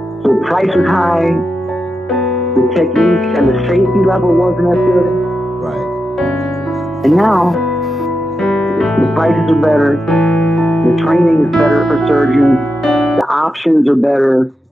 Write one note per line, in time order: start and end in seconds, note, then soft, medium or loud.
0.00 0.69 A1 soft
0.00 0.25 C#4 medium
0.00 0.76 E4 soft
0.00 0.28 A4 soft
0.00 0.28 A5 soft
0.28 0.71 A4 soft
0.28 0.71 A5 soft
0.72 3.37 F#2 soft
0.72 2.11 C#4 medium
1.22 1.64 F#4 soft
1.22 1.64 A5 soft
1.68 2.08 C#5 soft
1.68 2.08 A5 soft
2.09 2.97 B3 medium
2.09 2.51 C#5 soft
2.09 2.51 A5 soft
2.55 2.94 F#4 soft
2.55 2.94 A5 soft
2.96 3.32 A3 medium
2.96 3.37 C#5 soft
2.96 3.37 A5 soft
3.34 3.41 C#4 soft
3.40 6.17 B1 soft
3.40 4.73 B3 medium
3.84 4.24 F#4 soft
3.84 4.24 B5 soft
4.28 4.70 D5 soft
4.28 4.70 B5 soft
4.73 6.20 F#3 medium
4.73 5.19 D5 soft
4.73 5.19 B5 soft
5.23 5.68 F#4 soft
5.23 5.69 B5 soft
5.71 6.17 D5 soft
5.71 6.17 B5 soft
6.18 8.79 G1 soft
6.18 7.54 C#4 medium
6.66 7.07 E4 soft
6.66 7.07 B5 soft
7.11 7.52 B4 soft
7.11 7.52 B5 soft
7.54 8.40 B3 medium
7.54 7.95 B4 soft
7.54 7.95 B5 soft
7.99 8.37 E4 soft
7.99 8.38 B5 soft
8.39 8.82 G3 medium
8.39 8.79 B4 soft
8.39 8.79 B5 soft
8.80 11.51 A1 soft
8.80 10.08 A3 medium
9.25 9.63 E4 soft
9.25 9.63 A5 medium
9.67 10.06 C#5 soft
9.67 10.06 A5 soft
10.08 11.54 E3 medium
10.08 10.53 C#5 soft
10.08 10.53 A5 soft
10.58 11.03 E4 soft
10.58 11.03 A5 soft
11.07 11.51 C#5 soft
11.07 11.52 A5 soft
11.53 13.21 A#1 soft
11.53 12.83 E4 medium
12.00 12.38 F#4 soft
12.00 12.38 F#5 soft
12.41 12.80 C#5 soft
12.41 12.80 F#5 medium
12.83 13.21 D4 medium
12.83 13.21 C#5 soft
12.83 13.21 F#5 medium